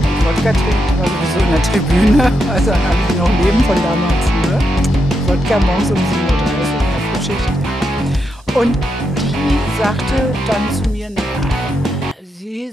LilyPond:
<<
  \new Staff \with { instrumentName = "Distorted electric guitar" } { \clef bass \time 4/4 \key fis \minor \tempo 4 = 178 <g, d g>8 <a, e a>8 <fis, cis>8 <fis, cis fis>8 <g, d g>8 <fis, cis>8 <d a d'>8 <e b e'>8 | <fis, cis fis>8 <a, e a>8 <fis, cis>8 <fis, cis fis>8 <fis, cis>8 <fis, cis>8 <fis, cis>8 <fis, cis>8 | <g, d g>8 <a, e a>8 <fis, cis>8 <fis, cis fis>8 <e b e'>8 <d a d'>4. | <fis, cis fis>8 <a, e a>8 <fis, cis>8 <fis, cis fis>8 <fis, cis>8 <fis, cis>8 <fis, cis>8 <fis, cis>8 |
<g, d g>8 <a, e a>8 <fis, cis>8 <fis, cis fis>8 <e b e'>8 <d a d'>4. | <fis, cis fis>8 <a, e a>8 <fis, cis>8 <b, fis b>8 <fis, cis>8 <bis, g bis>8 <cis gis cis'>8 <fis, cis>8 | r4 <bis, g bis>8 <fis, cis>8 <b, fis b>8 <fis, cis>8 <fis, cis>8 <fis, cis fis>8 | <fis, cis fis>8 <a, e a>8 <fis, cis>8 <b, fis b>8 <fis, cis>8 <bis, g bis>8 <cis gis cis'>8 <fis, cis>8 |
r4 <bis, g bis>8 <fis, cis>8 <b, fis b>8 <fis, cis>8 <fis, cis>8 <fis, cis fis>8 | }
  \new Staff \with { instrumentName = "Distorted electric guitar" } { \clef bass \time 4/4 \key fis \minor <g, d g>8 <a, e a>8 <fis, cis>8 <fis, cis fis>8 <g, d g>8 <fis, cis>8 <d a d'>8 <e b e'>8 | <fis, cis fis>8 <a, e a>8 <fis, cis>8 <fis, cis fis>8 <fis, cis>8 <fis, cis>8 <fis, cis>8 <fis, cis>8 | <g, d g>8 <a, e a>8 <fis, cis>8 <fis, cis fis>8 <e b e'>8 <d a d'>4. | <fis, cis fis>8 <a, e a>8 <fis, cis>8 <fis, cis fis>8 <fis, cis>8 <fis, cis>8 <fis, cis>8 <fis, cis>8 |
<g, d g>8 <a, e a>8 <fis, cis>8 <fis, cis fis>8 <e b e'>8 <d a d'>4. | <fis, cis fis>8 <a, e a>8 <fis, cis>8 <b, fis b>8 <fis, cis>8 <bis, g bis>8 <cis gis cis'>8 <fis, cis>8 | r4 <bis, g bis>8 <fis, cis>8 <b, fis b>8 <fis, cis>8 <fis, cis>8 <fis, cis fis>8 | <fis, cis fis>8 <a, e a>8 <fis, cis>8 <b, fis b>8 <fis, cis>8 <bis, g bis>8 <cis gis cis'>8 <fis, cis>8 |
r4 <bis, g bis>8 <fis, cis>8 <b, fis b>8 <fis, cis>8 <fis, cis>8 <fis, cis fis>8 | }
  \new Staff \with { instrumentName = "Picked electric bass" } { \clef bass \time 4/4 \key fis \minor g,,8 a,,8 fis,,8 fis,,8 g,,8 fis,,8 d,8 e,8 | fis,,8 a,,8 fis,,8 fis,,8 fis,,8 fis,,8 fis,,8 fis,,8 | g,,8 a,,8 fis,,8 fis,,8 e,8 d,4. | fis,,8 a,,8 fis,,8 fis,,8 fis,,8 fis,,8 fis,,8 fis,,8 |
g,,8 a,,8 fis,,8 fis,,8 e,8 d,4. | fis,,8 a,,8 fis,,8 b,,8 fis,,8 bis,,8 cis,8 fis,,8 | r4 bis,,8 fis,,8 b,,8 fis,,8 fis,,8 fis,,8 | fis,,8 a,,8 fis,,8 b,,8 fis,,8 bis,,8 cis,8 fis,,8 |
r4 bis,,8 fis,,8 b,,8 fis,,8 fis,,8 fis,,8 | }
  \new DrumStaff \with { instrumentName = "Drums" } \drummode { \time 4/4 <cymc bd>8 <cymc bd>8 <cymc sn>8 <cymc bd>8 <cymc bd>8 <cymc bd>8 <cymc sn>8 sn8 | <cymc bd>8 <cymc bd>8 <cymc sn>8 <cymc bd>8 <cymc bd>8 <cymc bd>8 <cymc sn>8 <cymc bd>8 | <cymc bd>8 <cymc bd>8 <cymc sn>8 <cymc bd>8 <cymc bd>8 <cymc bd>8 <cymc sn>8 cymc8 | <cymc bd>8 <cymc bd>8 <cymc sn>8 <cymc bd>8 <cymc bd>8 <cymc bd>8 <cymc sn>8 <cymc bd>8 |
sn8 bd8 sn8 sn8 sn8 bd8 sn8 sn8 | <hho bd>16 sn16 hho8 <hho sn>8 hho16 bd16 <hho bd>8 hho8 <hho sn>8 hho8 | <hho bd>16 sn16 hho8 <hho sn>8 hho16 bd16 <hho bd>8 hho8 <hho sn>8 hho8 | <hho bd>16 sn16 hho8 <hho sn>8 hho16 bd16 <hho bd>8 hho8 <hho sn>8 hho8 |
<hho bd>8 hho8 <hho sn>8 hho16 bd16 <hho bd>8 hho8 <hho sn>8 hho8 | }
>>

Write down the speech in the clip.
und Wodka trinken war sowieso in der Tribüne. Also an alle, die noch leben von damals, ne? Wodka morgens um 7.30 Uhr in der Frühschicht, ja. Und die sagte dann zu mir, naja, Sie,